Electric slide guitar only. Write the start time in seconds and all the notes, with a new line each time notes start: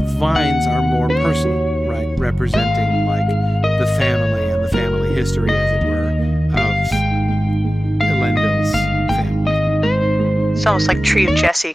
Already playing: D#5
0.36 F#5
1.10 C#5
2.54 F5
3.64 D#5
4.01 C#5
4.74 A#4
5.49 D#5
6.57 F5
6.92 G5
8.01 F5
8.37 D#5
8.74 F5
9.09 G5
9.47 D#5
9.83 C5
10.78 A#4
11.28 D#5